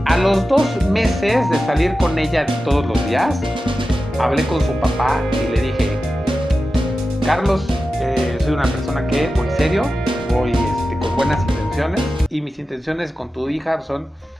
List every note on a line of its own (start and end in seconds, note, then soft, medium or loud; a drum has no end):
0.09 0.45 A#1 loud
0.09 0.46 D4 loud
0.09 0.46 F4 medium
0.09 0.46 A#4 medium
0.09 0.15 E5 medium
0.09 kick loud
0.09 snare medium
0.09 closed hi-hat medium
0.15 0.48 F5 loud
0.33 0.51 F4 medium
0.33 closed hi-hat medium
0.57 0.75 A#2 loud
0.57 0.93 D4 medium
0.57 0.93 F4 medium
0.57 0.93 A#4 medium
0.57 0.63 E5 medium
0.57 snare loud
0.57 closed hi-hat medium
0.63 0.96 F5 loud
0.69 snare soft
0.80 1.17 F2 medium
0.80 0.98 D4 medium
0.80 1.04 D#5 medium
0.80 kick medium
0.80 closed hi-hat medium
1.04 1.49 C4 medium
1.04 1.41 D4 medium
1.04 1.41 F4 medium
1.04 1.41 A#4 medium
1.04 1.10 C5 medium
1.04 1.30 F5 medium
1.04 kick medium
1.04 snare loud
1.04 closed hi-hat medium
1.10 1.43 D5 medium
1.28 1.64 A#2 medium
1.28 1.52 A#5 loud
1.28 closed hi-hat medium
1.51 1.58 C#4 medium
1.51 1.69 D4 medium
1.51 1.88 F4 medium
1.51 1.88 A#4 medium
1.51 1.88 F5 medium
1.51 1.97 G5 medium
1.51 snare loud
1.51 closed hi-hat medium
1.58 1.91 D4 medium
1.75 1.94 A1 medium
1.75 1.93 G4 medium
1.75 kick medium
1.75 closed hi-hat medium
2.00 2.36 A#1 loud
2.00 2.36 D4 medium
2.00 2.36 F4 medium
2.00 2.36 A#4 medium
2.00 2.36 F5 medium
2.00 3.39 F5 medium
2.00 kick loud
2.00 snare loud
2.00 closed hi-hat medium
2.23 2.41 F4 medium
2.23 closed hi-hat medium
2.47 2.65 A#2 loud
2.47 2.83 D4 medium
2.47 2.83 F4 medium
2.47 2.83 A#4 medium
2.47 2.83 F5 medium
2.47 snare loud
2.47 closed hi-hat medium
2.70 2.89 F2 medium
2.70 2.88 D4 medium
2.70 kick medium
2.70 closed hi-hat medium
2.94 3.04 A#2 medium
2.94 3.39 C4 medium
2.94 3.31 D4 medium
2.94 3.31 F4 medium
2.94 3.31 A#4 medium
2.94 3.31 G5 loud
2.94 kick medium
2.94 snare loud
2.94 closed hi-hat medium
3.06 3.15 G2 medium
3.06 closed hi-hat medium
3.18 closed hi-hat medium
3.30 3.39 F2 medium
3.30 closed hi-hat medium
3.41 3.51 A#1 medium
3.41 3.78 D4 medium
3.41 3.78 F4 medium
3.41 3.78 A#4 medium
3.41 3.78 F5 loud
3.41 snare medium
3.55 snare medium
3.65 3.83 G1 medium
3.65 3.83 A#3 medium
3.65 snare medium
3.78 snare medium
3.89 4.08 G#1 loud
3.89 7.42 D#3 medium
3.89 4.25 C4 medium
3.89 7.42 C4 medium
3.89 4.25 G#4 medium
3.89 7.42 G#4 medium
3.89 4.25 A#4 medium
3.89 4.25 D#5 medium
3.89 kick medium
3.89 snare medium
3.89 closed hi-hat medium
4.13 4.31 D#2 medium
4.13 4.31 F4 medium
4.13 4.36 C#5 medium
4.13 closed hi-hat medium
4.36 4.55 D2 medium
4.36 4.73 C4 medium
4.36 4.73 G#4 medium
4.36 4.73 A#4 medium
4.36 4.62 C5 medium
4.36 4.73 D#5 medium
4.36 snare loud
4.36 closed hi-hat medium
4.50 snare soft
4.60 4.79 C2 medium
4.60 4.78 D#4 medium
4.60 4.85 D#5 medium
4.60 kick medium
4.60 closed hi-hat medium
4.84 5.02 A#1 medium
4.84 5.20 C4 medium
4.84 5.29 C4 medium
4.84 5.20 G#4 medium
4.84 5.09 A#4 medium
4.84 5.20 A#4 medium
4.84 5.20 D#5 medium
4.84 kick loud
4.84 snare loud
4.84 closed hi-hat medium
5.08 5.44 G#1 medium
5.08 5.30 C5 medium
5.08 closed hi-hat medium
5.32 5.68 C4 medium
5.32 5.50 D#4 medium
5.32 5.68 G#4 medium
5.32 5.68 A#4 medium
5.32 5.57 C#5 loud
5.32 5.68 D#5 medium
5.32 snare loud
5.32 closed hi-hat medium
5.55 5.74 G1 medium
5.55 5.73 G4 medium
5.55 6.00 C5 loud
5.55 kick medium
5.55 closed hi-hat medium
5.79 5.97 G#1 loud
5.79 6.15 C4 medium
5.79 6.15 G#4 medium
5.79 6.15 A#4 medium
5.79 6.15 D#5 medium
5.79 kick medium
5.79 snare loud
5.79 closed hi-hat medium
6.03 6.21 D#2 medium
6.03 6.21 F4 medium
6.03 6.28 D#5 loud
6.03 closed hi-hat medium
6.27 6.45 D2 loud
6.27 6.63 C4 medium
6.27 6.63 G#4 medium
6.27 6.63 A#4 medium
6.27 6.52 C#5 medium
6.27 6.63 D#5 medium
6.27 snare loud
6.27 closed hi-hat medium
6.39 snare soft
6.50 6.69 C2 medium
6.50 6.68 D#4 medium
6.50 6.73 D#5 medium
6.50 kick medium
6.50 closed hi-hat medium
6.74 6.92 A#1 loud
6.74 7.19 C4 medium
6.74 7.11 C4 medium
6.74 7.10 G#4 medium
6.74 7.11 A#4 medium
6.74 7.42 C5 medium
6.74 7.11 D#5 medium
6.74 kick loud
6.74 snare loud
6.74 closed hi-hat medium
6.98 7.34 G#1 medium
6.98 closed hi-hat medium
7.10 closed hi-hat soft
7.22 7.58 C4 medium
7.22 7.58 G#4 medium
7.22 7.58 A#4 medium
7.22 7.58 D#5 medium
7.22 snare loud
7.22 closed hi-hat medium
7.45 7.64 D2 medium
7.45 7.64 A#3 medium
7.45 kick medium
7.45 closed hi-hat medium
7.69 7.87 D#2 loud
7.69 8.06 A#3 medium
7.69 8.06 F4 medium
7.69 8.06 G4 medium
7.69 8.06 D#5 medium
7.69 8.19 F5 loud
7.69 kick medium
7.69 snare loud
7.69 closed hi-hat medium
7.93 8.11 A#1 medium
7.93 8.11 F4 medium
7.93 closed hi-hat medium
8.16 8.35 D#2 loud
8.16 8.53 A#3 medium
8.16 8.53 F4 medium
8.16 8.53 G4 medium
8.16 8.39 C#5 medium
8.16 8.53 D#5 medium
8.16 snare loud
8.16 closed hi-hat medium
8.39 8.58 D2 medium
8.39 8.58 D#4 medium
8.39 8.63 D#5 medium
8.39 kick medium
8.39 closed hi-hat medium
8.63 8.82 C2 medium
8.63 11.21 G3 medium
8.63 9.00 A#3 medium
8.63 9.09 C4 medium
8.63 11.21 F4 medium
8.63 9.00 F4 medium
8.63 9.00 G4 medium
8.63 11.21 A#4 loud
8.63 9.00 D#5 medium
8.63 kick medium
8.63 snare loud
8.63 closed hi-hat medium
8.77 closed hi-hat soft
8.88 9.24 A#1 medium
8.88 9.13 D#5 medium
8.88 closed hi-hat medium
9.11 9.48 A#3 medium
9.11 9.30 D#4 medium
9.11 9.47 F4 medium
9.11 9.48 G4 medium
9.11 9.17 D5 medium
9.11 9.20 F5 medium
9.11 snare loud
9.11 closed hi-hat medium
9.17 9.50 D#5 medium
9.30 9.45 D#5 medium
9.35 9.53 D2 medium
9.35 9.53 G4 medium
9.35 kick medium
9.35 closed hi-hat medium
9.46 9.61 C#5 medium
9.59 9.77 D#2 loud
9.59 9.95 A#3 medium
9.59 9.95 F4 medium
9.59 9.95 G4 medium
9.59 9.95 F5 medium
9.59 kick loud
9.59 snare loud
9.59 closed hi-hat medium
9.83 10.01 A#1 medium
9.83 10.01 F4 medium
9.83 closed hi-hat medium
10.06 10.42 A#3 medium
10.06 10.42 F4 medium
10.06 10.42 G4 medium
10.06 10.42 C5 medium
10.06 snare loud
10.06 closed hi-hat medium
10.19 muted fingered electric bass stroke soft
10.19 snare soft
10.29 10.48 G#1 medium
10.29 10.48 D#4 medium
10.29 10.56 F5 medium
10.29 kick medium
10.29 closed hi-hat medium
10.53 10.72 G1 medium
10.53 10.90 A#3 medium
10.53 10.99 C4 medium
10.53 10.90 F4 medium
10.53 10.90 G4 medium
10.53 10.90 D#5 medium
10.53 11.70 A#5 loud
10.53 kick loud
10.53 snare loud
10.53 closed hi-hat medium
10.66 closed hi-hat soft
10.78 11.14 F1 medium
10.78 closed hi-hat medium
11.01 11.37 A#3 medium
11.01 11.37 F4 medium
11.01 11.37 G4 medium
11.01 11.37 D#5 medium
11.01 snare medium
11.18 snare medium
11.24 11.43 G1 medium
11.24 11.43 A#3 medium
11.33 floor tom loud
11.48 11.67 G#1 loud
11.48 11.85 A#3 medium
11.48 11.85 D#4 medium
11.48 11.85 G#4 medium
11.48 11.85 C5 medium
11.48 kick loud
11.48 snare loud
11.48 closed hi-hat medium
11.72 11.91 D#2 medium
11.72 11.90 F4 medium
11.72 closed hi-hat medium
11.96 12.15 D2 loud
11.96 12.26 A#3 medium
11.96 12.26 D#4 medium
11.96 12.26 G#4 medium
11.96 12.26 C5 loud
11.96 snare loud
11.96 closed hi-hat medium
12.08 snare soft
12.19 12.26 C2 medium
12.19 12.26 D#4 medium
12.19 kick medium
12.19 closed hi-hat medium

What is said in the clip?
A los dos meses de salir con ella todos los días, hablé con su papá y le dije, Carlos, eh, soy una persona que voy serio, voy este, con buenas intenciones y mis intenciones con tu hija son